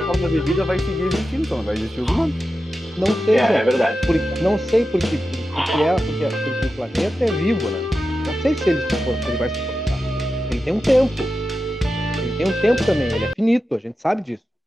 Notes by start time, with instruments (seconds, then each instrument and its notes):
Already playing: fingered electric bass A1, tonewheel organ C4 E4 G4 A4
0.01 electric slide guitar G4
0.14 fingered electric bass C2, tonewheel organ E4 G4 A4 C5, kick, ride
0.46 electric slide guitar G4, ride
0.79 kick, ride
1.11 fingered electric bass D2, snare, ride
1.44 ride
1.76 ride
2.08 fingered electric bass E2, kick, ride
2.40 ride
2.73 ride
3.05 fingered electric bass G2, snare, ride
3.09 electric slide guitar G4
3.38 electric slide guitar A4, ride
3.71 electric slide guitar C5, snare, ride
4.02 fingered electric bass D2, tonewheel organ C4 D4 F4 A4, kick, ride
4.36 ride
4.68 ride
5.00 fingered electric bass F2, snare, ride
5.33 ride
5.66 electric slide guitar A4, ride
5.98 fingered electric bass A2, electric slide guitar A4, kick, ride
6.30 electric slide guitar C5, ride
6.62 kick, ride
6.94 fingered electric bass F2, snare, ride
7.27 electric slide guitar G4, ride
7.60 snare, ride
7.91 fingered electric bass D#2, tonewheel organ C4 D#4 F#4 A4, kick, ride
7.95 electric slide guitar D#4
8.25 electric slide guitar A4, ride
8.57 electric slide guitar C5, ride
8.90 fingered electric bass D2, electric slide guitar D#5, snare, ride
9.22 electric slide guitar D#5, ride
9.54 ride
9.87 fingered electric bass C2, kick, ride
10.20 ride
10.52 kick, ride
10.84 fingered electric bass G#1, snare, ride
11.17 electric slide guitar A4, ride
11.49 ride
11.81 fingered electric bass A1, electric slide guitar D4, tonewheel organ F4 G#4 A#4 C#5, kick, ride
12.14 tonewheel organ C4 E4 G4 A4, ride
12.18 electric slide guitar A4
12.46 electric slide guitar C5, ride
12.77 fingered electric bass E1, snare, ride
12.82 electric slide guitar D5
13.10 electric slide guitar C5, ride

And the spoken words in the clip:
forma de vida vai seguir existindo, só não vai existir os humanos. Não sei, é, é verdade. Por, não sei porque, porque, é, porque, porque o planeta é vivo, né? Não sei se ele, supor, se ele vai suportar. Ele tem um tempo. Ele tem um tempo também, ele é finito, a gente sabe disso.